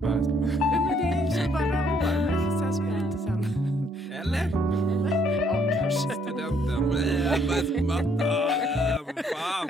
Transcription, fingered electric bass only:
\new Staff \with { instrumentName = "Fingered electric bass" } { \clef bass \time 4/4 \key b \minor \tempo 4 = 107 b,,16 d,4~ d,16 r16 e,8 a,16 cis,8 d,8 e,8 | e,16 g,4~ g,16 r16 a,8 cis8 r8. e,8 | e,16 g,4~ g,16 r16 a,8 cis8 r8. cis,8 | b,,16 d,4~ d,16 r16 e,8 a,8 r8. b,,8 | }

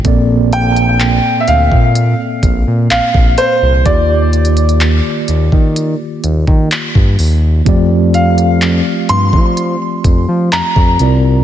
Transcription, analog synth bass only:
\new Staff \with { instrumentName = "Analog synth bass" } { \clef bass \time 4/4 \key f \major \tempo 4 = 63 bes,,4~ bes,,16 r16 d,16 bes,8 r16 bes,,16 bes,16 bes,,16 bes,,16 r16 c,16 | ees,4~ ees,16 r16 ees,16 ees8 r16 ees,16 ees16 r16 g,16 ees,8 | f,4~ f,16 r16 g,16 f8 r16 f,16 f16 f,16 f,16 c,8 | }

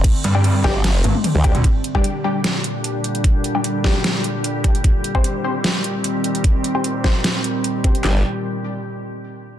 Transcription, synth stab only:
\new Staff \with { instrumentName = "Synth stab" } { \time 4/4 \key g \minor \tempo 4 = 150 r8. <g d' g'>16 r8 <g d' g'>16 r4. r16 <g d' g'>16 r16 | r8. <g d' g'>16 r8 <g d' g'>16 r2 r16 | r8. <g d' g'>16 r8 <g d' g'>16 r4. r16 <g d' g'>16 r16 | r8. <c' g' c''>16 r8 <c' g' c''>16 r2 r16 |
r8. <c' g' c''>16 r8 <c' g' c''>16 r4. r16 <c' g' c''>16 r16 | <g d' g'>8 r2. r8 | }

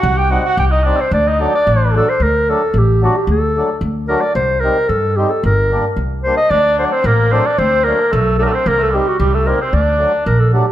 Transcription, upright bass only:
\new Staff \with { instrumentName = "Upright bass" } { \clef bass \time 2/4 \tempo 4 = 112 c,4 c,4 | d,4 a,,4 | d,4 a,,4 | d,4 d,4 |
c,4 g,4 | g,,4 c,4 | d,4 a,,4 | d,4 b,,4 |
c,4 c,4 | d,4 bes,,4 | }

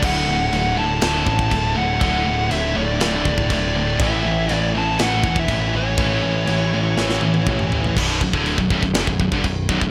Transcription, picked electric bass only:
\new Staff \with { instrumentName = "Picked electric bass" } { \clef bass \time 4/4 \key b \minor \tempo 4 = 121 d,,8 d,,8 d,,8 d,,8 d,,8 a,,8 d,,8 d,,8 | d,,8 d,,8 d,,8 d,,8 d,,8 d,,8 d,,4 | a,,8 a,,8 a,,8 a,,8 a,,8 e,,8 a,,8 a,,8 | a,,8 a,,8 a,,8 a,,8 a,,8 a,,8 a,,4 |
b,,,8 b,,,16 d,,8 b,,,16 b,,,16 b,,,16 fis,,16 b,,,16 b,,,16 g,,16 b,,,8 b,,,16 b,,,16 | }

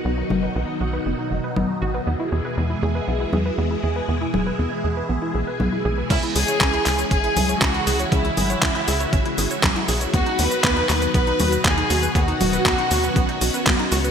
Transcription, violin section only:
\new Staff \with { instrumentName = "Violin section" } { \time 4/4 \key cis \minor \tempo 4 = 119 r1 | r1 | r1 | <e' e''>8 <gis' gis''>4. <gis' gis''>4 <fis' fis''>4 |
<e' e''>2. r4 | <fis' fis''>8 <b' b''>4. <b' b''>4 <gis' gis''>4 | <fis' fis''>2. r4 | }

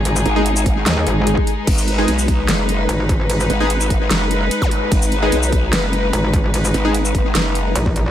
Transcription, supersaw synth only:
\new Staff \with { instrumentName = "Supersaw synth" } { \time 4/4 \key gis \minor \tempo 4 = 148 r8. <gis dis' gis'>16 r2. | r8. <gis dis' gis'>16 r2. | r8. <gis dis' gis'>16 r2. | r8. <gis dis' gis'>16 r2. |
r8. <gis dis' gis'>16 r2. | }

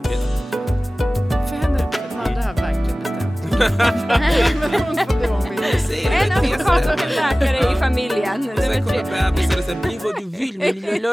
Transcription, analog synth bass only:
\new Staff \with { instrumentName = "Analog synth bass" } { \clef bass \time 4/4 \key g \lydian \tempo 4 = 95 g,,8. r4. r16 d,8 r8 g,,8 | a,,8. r4. r16 a,,8. r8. | b,,8. r4. r16 fis,,8 r8 cis,8 | d,8. r4. r16 d,8. r8. | }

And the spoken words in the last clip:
Det är öppet fält. För henne är det öppet. För de Mm. andra har verkligen bestämt. Men, hon får bli vad hon vill. En advokat och en läkare i familjen. Och sen kommer bebisen och säger bli vad du vill min lilla.